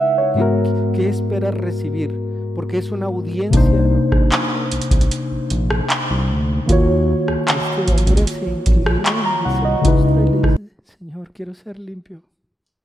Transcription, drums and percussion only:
3.53 kick, closed hi-hat
4.12 kick, cross-stick
4.32 clap, closed hi-hat
4.72 closed hi-hat
4.82 closed hi-hat
4.91 kick, closed hi-hat
5.01 closed hi-hat
5.11 closed hi-hat
5.50 closed hi-hat
5.70 cross-stick
5.90 clap, closed hi-hat
6.69 kick, closed hi-hat
7.28 cross-stick
7.48 clap, closed hi-hat
7.88 kick, closed hi-hat
7.98 closed hi-hat
8.07 kick, closed hi-hat
8.17 closed hi-hat
8.27 closed hi-hat
8.66 kick, closed hi-hat
8.86 cross-stick
9.06 clap, closed hi-hat
9.85 kick, closed hi-hat
10.44 kick, cross-stick

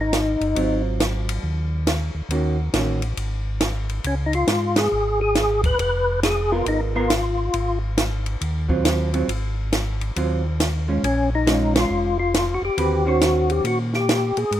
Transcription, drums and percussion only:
0.13 snare, hi-hat pedal, ride
0.41 ride
0.56 ride
1.00 snare, hi-hat pedal, ride
1.29 ride
1.87 snare, hi-hat pedal, ride
2.31 ride
2.74 snare, hi-hat pedal, ride
3.02 ride
3.17 ride
3.61 snare, hi-hat pedal, ride
3.89 ride
4.04 ride
4.33 ride
4.48 snare, hi-hat pedal, ride
4.76 snare, ride
5.35 snare, hi-hat pedal, ride
5.64 kick, ride
5.79 ride
6.23 snare, hi-hat pedal, ride
6.66 ride
7.10 snare, hi-hat pedal, ride
7.54 ride
7.98 snare, hi-hat pedal, ride
8.26 ride
8.41 ride
8.69 kick
8.85 snare, hi-hat pedal, ride
9.14 ride
9.29 ride
9.73 snare, hi-hat pedal, ride
10.01 ride
10.16 ride
10.60 snare, hi-hat pedal, ride
11.04 ride
11.47 snare, hi-hat pedal, ride
11.76 snare, ride
12.34 snare, hi-hat pedal, ride
12.78 ride
13.21 snare, hi-hat pedal, ride
13.50 ride
13.65 ride
13.93 snare
14.09 snare, hi-hat pedal, ride
14.37 ride
14.52 ride

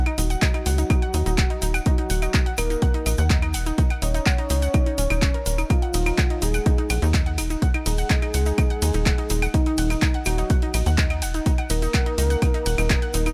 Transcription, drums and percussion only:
0.06 closed hi-hat, claves
0.18 open hi-hat, shaker
0.30 closed hi-hat, shaker
0.42 kick, clap, closed hi-hat, shaker
0.54 closed hi-hat, claves
0.66 open hi-hat, shaker
0.78 closed hi-hat, shaker
0.90 kick, closed hi-hat, claves, shaker
1.02 closed hi-hat
1.14 open hi-hat, shaker
1.26 closed hi-hat, shaker
1.38 kick, clap, closed hi-hat, claves, shaker
1.50 closed hi-hat
1.62 open hi-hat, shaker
1.74 closed hi-hat, claves, shaker
1.86 kick, closed hi-hat, shaker
1.98 closed hi-hat
2.10 open hi-hat, shaker
2.22 closed hi-hat, claves, shaker
2.34 kick, clap, closed hi-hat, shaker
2.46 closed hi-hat
2.58 open hi-hat, claves, shaker
2.70 closed hi-hat, shaker
2.82 kick, closed hi-hat, shaker
2.94 closed hi-hat
3.06 open hi-hat, claves, shaker
3.17 closed hi-hat, shaker
3.30 kick, clap, closed hi-hat, shaker
3.42 closed hi-hat, claves
3.54 open hi-hat, shaker
3.66 closed hi-hat, shaker
3.78 kick, closed hi-hat, shaker
3.90 closed hi-hat, claves
4.02 open hi-hat, shaker
4.14 closed hi-hat, shaker
4.26 kick, clap, closed hi-hat, claves, shaker
4.38 closed hi-hat
4.50 open hi-hat, shaker
4.62 closed hi-hat, shaker
4.74 kick, closed hi-hat, claves, shaker
4.86 closed hi-hat
4.98 open hi-hat, shaker
5.10 closed hi-hat, claves, shaker
5.22 kick, clap, closed hi-hat, shaker
5.34 closed hi-hat
5.46 open hi-hat, shaker
5.58 closed hi-hat, claves, shaker
5.70 kick, closed hi-hat, claves, shaker
5.82 closed hi-hat
5.94 open hi-hat, ride, shaker
6.06 closed hi-hat, claves, shaker
6.18 kick, clap, closed hi-hat, shaker
6.30 closed hi-hat
6.42 open hi-hat, ride, shaker
6.54 closed hi-hat, claves, shaker
6.66 kick, closed hi-hat, shaker
6.78 closed hi-hat
6.90 open hi-hat, ride, claves, shaker
7.02 closed hi-hat, shaker
7.14 kick, clap, closed hi-hat, shaker
7.26 closed hi-hat
7.38 open hi-hat, ride, claves, shaker
7.50 closed hi-hat, shaker
7.62 kick, closed hi-hat, shaker
7.74 closed hi-hat, claves
7.86 open hi-hat, ride, shaker
7.98 closed hi-hat, shaker
8.10 kick, clap, closed hi-hat, shaker
8.22 closed hi-hat, claves
8.34 open hi-hat, ride, shaker
8.46 closed hi-hat, shaker
8.58 kick, closed hi-hat, claves, shaker
8.70 closed hi-hat
8.82 open hi-hat, ride, shaker
8.93 closed hi-hat, shaker
9.06 kick, clap, closed hi-hat, claves, shaker
9.18 closed hi-hat
9.30 open hi-hat, ride, shaker
9.42 closed hi-hat, claves, shaker
9.54 kick, closed hi-hat, shaker
9.66 closed hi-hat
9.78 open hi-hat, ride, shaker
9.90 closed hi-hat, claves, shaker
10.02 kick, clap, closed hi-hat, shaker
10.14 closed hi-hat
10.25 open hi-hat, ride, claves, shaker
10.38 closed hi-hat, shaker
10.50 kick, closed hi-hat, shaker
10.62 closed hi-hat
10.74 open hi-hat, ride, claves, shaker
10.86 closed hi-hat, shaker
10.97 kick, clap, closed hi-hat, shaker
11.10 closed hi-hat, claves
11.22 open hi-hat, ride, shaker
11.34 closed hi-hat, shaker
11.46 kick, closed hi-hat, shaker
11.58 closed hi-hat, claves
11.70 open hi-hat, ride, shaker
11.82 closed hi-hat, shaker
11.94 kick, clap, closed hi-hat, claves, shaker
12.06 closed hi-hat
12.18 open hi-hat, ride, shaker
12.30 closed hi-hat, shaker
12.42 kick, closed hi-hat, claves, shaker
12.54 closed hi-hat
12.66 open hi-hat, ride, shaker
12.78 closed hi-hat, claves, shaker
12.90 kick, clap, closed hi-hat, shaker
13.02 closed hi-hat
13.14 open hi-hat, ride, shaker
13.26 closed hi-hat, claves, shaker

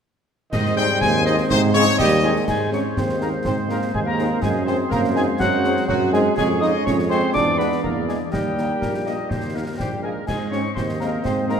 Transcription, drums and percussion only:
0.53 concert bass drum, snare, crash
0.66 snare
0.78 snare
1.01 concert bass drum, snare
1.26 snare
1.38 snare
1.51 concert bass drum, snare
1.75 snare
1.87 snare
1.99 concert bass drum, snare
2.36 snare
2.48 concert bass drum, snare, crash
2.72 snare
2.97 concert bass drum, snare
3.09 snare
3.21 snare
3.45 concert bass drum, snare
3.70 snare
3.82 snare
3.94 concert bass drum
4.19 snare
4.43 concert bass drum, snare
4.67 snare
4.91 concert bass drum, snare
5.04 snare
5.16 snare
5.40 concert bass drum, snare
5.64 snare
5.77 snare
5.89 concert bass drum
6.13 snare
6.38 concert bass drum, snare, crash
6.62 snare
6.87 concert bass drum, snare
6.99 snare
7.11 snare
7.36 concert bass drum, snare
7.60 snare
7.72 snare
7.84 concert bass drum
8.09 snare
8.33 concert bass drum, snare
8.58 snare
8.82 concert bass drum, snare
8.94 snare
9.06 snare
9.31 concert bass drum, snare
9.80 concert bass drum, snare
10.28 concert bass drum, snare, crash
10.53 snare
10.77 concert bass drum, snare
10.89 snare
11.01 snare
11.25 concert bass drum, snare
11.50 snare

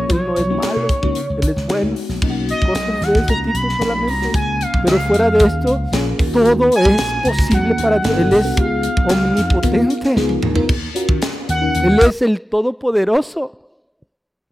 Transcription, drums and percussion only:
0.10 kick, closed hi-hat
0.36 closed hi-hat
0.62 snare, closed hi-hat
0.89 kick, closed hi-hat
1.03 kick
1.15 closed hi-hat
1.42 kick, closed hi-hat
1.57 snare
1.69 snare, closed hi-hat
1.96 open hi-hat
2.10 snare
2.22 kick, crash
2.49 closed hi-hat
2.62 kick
2.75 snare, closed hi-hat
3.02 snare, closed hi-hat
3.15 kick, snare
3.28 kick, closed hi-hat
3.55 closed hi-hat
3.69 snare
3.81 snare, closed hi-hat
4.08 open hi-hat
4.22 snare
4.34 kick, closed hi-hat
4.61 closed hi-hat
4.74 kick
4.87 snare, closed hi-hat
5.14 closed hi-hat
5.40 kick, closed hi-hat
5.67 closed hi-hat
5.93 snare, closed hi-hat
6.19 kick, open hi-hat
6.45 closed hi-hat
6.72 closed hi-hat
6.85 kick
6.98 snare, closed hi-hat
7.25 closed hi-hat
7.39 kick, snare
7.51 kick, closed hi-hat
7.78 closed hi-hat
8.04 snare, closed hi-hat
8.31 open hi-hat
8.57 kick, closed hi-hat
8.83 closed hi-hat
8.97 kick
9.09 snare, closed hi-hat
9.37 snare, closed hi-hat
9.50 kick
9.63 kick, closed hi-hat
9.90 closed hi-hat
10.04 snare
10.17 snare
10.29 high tom
10.43 mid tom
10.56 floor tom
10.69 kick, crash
10.96 closed hi-hat
11.09 kick
11.22 snare, closed hi-hat
11.49 closed hi-hat
11.75 closed hi-hat
12.01 kick, closed hi-hat

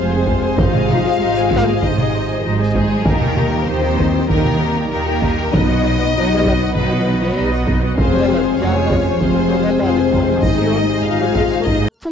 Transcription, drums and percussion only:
0.27 taiko
0.58 taiko
0.74 taiko mid
0.89 taiko mid
1.51 taiko
1.82 taiko
1.98 taiko mid
2.75 taiko
3.05 taiko
3.21 taiko mid
3.37 taiko mid
3.99 taiko
4.30 taiko
4.45 taiko mid
5.22 taiko
5.53 taiko
6.45 taiko
6.75 taiko
7.67 taiko
7.98 taiko
8.90 taiko
9.21 taiko
10.13 taiko
10.43 taiko
11.35 taiko
11.66 taiko

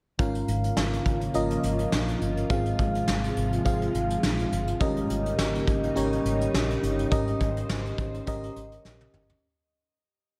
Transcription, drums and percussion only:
0.19 kick, closed hi-hat
0.35 closed hi-hat
0.48 closed hi-hat
0.64 closed hi-hat
0.77 snare
0.93 closed hi-hat
1.05 kick, closed hi-hat
1.21 closed hi-hat
1.34 closed hi-hat
1.50 closed hi-hat
1.63 closed hi-hat
1.79 closed hi-hat
1.92 snare
2.08 closed hi-hat
2.21 closed hi-hat
2.37 closed hi-hat
2.50 kick, closed hi-hat
2.66 closed hi-hat
2.79 kick, closed hi-hat
2.95 closed hi-hat
3.08 snare
3.24 closed hi-hat
3.36 closed hi-hat
3.52 closed hi-hat
3.65 kick, closed hi-hat
3.82 closed hi-hat
3.95 closed hi-hat
4.10 closed hi-hat
4.23 snare
4.39 closed hi-hat
4.52 closed hi-hat
4.67 closed hi-hat
4.80 kick, closed hi-hat
4.96 closed hi-hat
5.10 closed hi-hat
5.26 closed hi-hat
5.39 snare
5.55 closed hi-hat
5.68 kick, closed hi-hat
5.83 closed hi-hat
5.96 closed hi-hat
6.13 closed hi-hat
6.25 closed hi-hat
6.41 closed hi-hat
6.54 snare
6.70 closed hi-hat
6.83 closed hi-hat
6.99 closed hi-hat
7.12 kick, closed hi-hat
7.27 closed hi-hat
7.41 kick, closed hi-hat
7.57 closed hi-hat
7.69 snare
7.86 closed hi-hat
7.98 kick, closed hi-hat
8.14 closed hi-hat
8.27 kick, closed hi-hat
8.43 closed hi-hat
8.56 closed hi-hat
8.72 closed hi-hat
8.85 snare
9.01 high tom
9.14 mid tom
9.30 floor tom

